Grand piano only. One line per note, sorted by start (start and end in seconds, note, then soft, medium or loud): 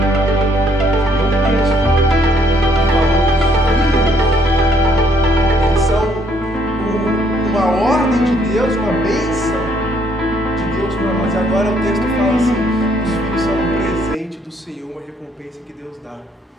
0.00 0.02 G3 medium
0.00 0.15 G3 medium
0.00 0.54 D4 medium
0.00 0.28 G4 medium
0.28 0.41 G4 medium
0.41 0.54 G3 medium
0.54 0.62 D4 medium
0.67 0.75 G3 medium
0.80 0.93 G3 medium
1.06 1.19 G4 medium
1.19 1.32 G3 medium
1.32 1.40 D4 medium
1.46 1.53 G3 medium
1.59 1.71 G3 medium
1.85 1.97 G4 medium
1.98 2.10 G3 medium
2.11 2.18 E4 medium
2.24 2.31 G3 medium
2.37 2.49 G3 medium
2.63 2.76 G4 medium
2.76 2.88 G3 medium
2.89 2.97 E4 medium
3.02 3.10 G3 medium
3.15 3.28 G3 medium
3.41 3.54 G4 medium
3.54 3.67 G3 medium
3.67 3.75 E4 medium
3.80 3.88 G3 medium
3.94 4.06 G3 medium
4.19 4.32 G4 medium
4.33 4.45 G3 medium
4.45 4.53 E4 medium
4.58 4.66 G3 medium
4.72 4.84 G3 medium
4.98 5.10 G4 medium
5.10 5.23 G3 medium
5.24 5.31 E4 medium
5.37 5.44 G3 medium
5.50 5.62 G3 medium
5.76 5.88 G4 medium
5.89 6.02 G3 medium
6.02 6.15 A3 medium
6.28 6.41 E4 medium
6.41 6.54 A3 medium
6.54 6.62 C4 medium
6.67 6.75 A3 medium
6.81 6.93 A3 medium
7.07 7.19 E4 medium
7.20 7.32 A3 medium
7.33 7.40 C4 medium
7.46 7.53 A3 medium
7.59 7.71 A3 medium
7.85 7.97 E4 medium
7.98 8.10 A3 medium
8.11 8.18 C4 medium
8.24 8.31 A3 medium
8.38 8.50 A3 medium
8.63 8.76 E4 medium
8.76 8.89 A3 medium
8.90 8.97 C4 medium
9.02 9.10 A3 medium
9.15 9.28 A3 medium
9.41 9.54 E4 medium
9.54 9.67 A3 medium
9.67 9.75 C4 medium
9.80 9.88 A3 medium
9.93 10.06 A3 medium
10.19 10.32 E4 medium
10.32 10.45 A3 medium
10.45 10.53 C4 medium
10.58 10.66 A3 medium
10.72 10.84 A3 medium
10.98 11.10 E4 medium
11.11 11.23 A3 medium
11.24 11.31 C4 medium
11.37 11.44 A3 medium
11.50 11.62 A3 medium
11.76 11.89 E4 medium
11.89 12.02 A3 medium
12.02 12.10 C4 medium
12.15 12.23 A3 medium
12.29 12.41 A3 medium
12.54 12.67 E4 medium
12.67 12.80 A3 medium
12.81 12.88 C4 medium
12.93 13.01 A3 medium
13.06 13.19 A3 medium
13.33 13.45 E4 medium
13.45 13.58 A3 medium
13.59 13.66 C4 medium
13.72 13.79 A3 medium
13.85 13.97 A3 medium
14.10 14.15 E4 medium